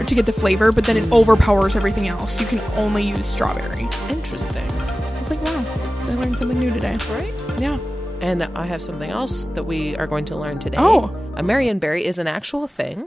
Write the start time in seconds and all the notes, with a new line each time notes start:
0.08 kick, closed hi-hat, ride
0.18 high woodblock
0.27 A4, closed hi-hat
0.37 D2 D3 D4 A4 C5 F5 A5
0.46 closed hi-hat
0.65 kick, closed hi-hat
0.69 closed hi-hat
0.72 closed hi-hat
0.85 clap, closed hi-hat, ride
0.95 A4
1.04 D2 D3 D4 C5 F5 G5, kick, closed hi-hat
1.23 closed hi-hat
1.42 A4, kick, closed hi-hat, open hi-hat
1.49 A4, closed hi-hat
1.60 G1 G3 D4 F4 G4 A4 A#4 F5 A5, kick, closed hi-hat, ride
1.64 A#4
1.72 high woodblock
1.81 F5, closed hi-hat, high woodblock
1.91 G1 G3 G4 A#4 F5 A5
2.00 D5, closed hi-hat
2.17 G3 D4 F4 A#4 A5, kick, closed hi-hat
2.23 closed hi-hat
2.26 closed hi-hat
2.30 C5
2.38 C5, clap, closed hi-hat, ride
2.58 closed hi-hat
2.68 G1 G3 G4 A#4 F5 A#5
2.76 G3 D4 F4 A#4, closed hi-hat
2.96 closed hi-hat, open hi-hat
3.03 closed hi-hat
3.13 G3 D4 F4 A4 A#4 D5, kick, closed hi-hat, ride
3.35 D5, closed hi-hat
3.45 G1 G3 G4 A#4 D5 F5 C6
3.54 G5, closed hi-hat
3.71 G3 D4 F4 A#4 A5, kick, closed hi-hat
3.77 closed hi-hat
3.80 closed hi-hat
3.84 A#5
3.92 clap, closed hi-hat, ride
4.12 kick, closed hi-hat
4.30 C3 C4 D#4 A#4 D5, closed hi-hat
4.41 G1 G3 G4 A#4 F5 A5
4.50 C2 C4 G4 D5 D#5, kick, closed hi-hat, open hi-hat
4.57 closed hi-hat
4.67 C2 C3 C4 D#4 G4 A#4 D5 D#5 A#5, kick, closed hi-hat, ride
4.71 D5
4.80 high woodblock
4.88 F5, closed hi-hat, high woodblock
4.99 C2 C4 G4 D5 D#5 A#5
5.08 D5, closed hi-hat
5.25 C3 C4 D#4 A#4, kick, closed hi-hat
5.29 D6, closed hi-hat
5.33 C5, closed hi-hat
5.46 C5, clap, closed hi-hat, ride
5.65 closed hi-hat
5.76 C2 C4 G4 A#4 D5 D#5 C6
5.84 C3 C4 D#4 A#4 D6, closed hi-hat
6.04 closed hi-hat, open hi-hat
6.10 closed hi-hat
6.21 D3 D4 F4 A4, kick, closed hi-hat, ride
6.33 high woodblock
6.42 A4, closed hi-hat, high woodblock
6.52 D2 D3 D4 A4 C5 F5 A5
6.62 closed hi-hat
6.79 D3 D4 F4 A4, kick, closed hi-hat
6.83 C5, closed hi-hat
6.87 closed hi-hat
7.00 clap, closed hi-hat, ride
7.10 A4
7.19 kick, closed hi-hat
7.38 D3 D4 F4 A4 C5, closed hi-hat
7.49 D2 D3 D4 C5 F5 A5, high woodblock
7.58 D2 D3 A4 C5 C6, kick, closed hi-hat, open hi-hat
7.64 closed hi-hat
7.68 A4
7.75 G1 G3 A#3 D4 F4 A4 A#4 D5 A5
7.96 A#4
8.07 D5
8.26 D5
8.33 G3 D4 F4 A4
8.37 A#4
8.54 D5
8.64 F4
8.83 D5
8.91 G3 D4 F4 A4 A#4 D5
9.03 G5
9.11 F4
9.22 A#4
9.29 G1 G3 D4 F4 A4 A#4
9.50 A#4
9.60 D5
9.80 D5
9.86 G3 D4 F4 A4 A#4
10.08 D5
10.18 F4
10.37 D5
10.45 C3 C4 D#4 A#4 D5
10.57 G5
10.65 C2 C3 A#3 D#4 G4
10.76 C5
10.83 C3 C4 D#4 G4 A#4
10.87 D5
11.04 C5
11.14 D#5
11.33 D#5
11.40 C3 C4 D#4 G4 A#4
11.44 D5
11.62 D#5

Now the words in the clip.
Mm. to get the flavor, but then it overpowers everything else. You can only use strawberry. Interesting. I was like, wow, I learned something new today. Right. Yeah. And I have something else that we are going to learn today. Oh. A Marionberry is an actual thing.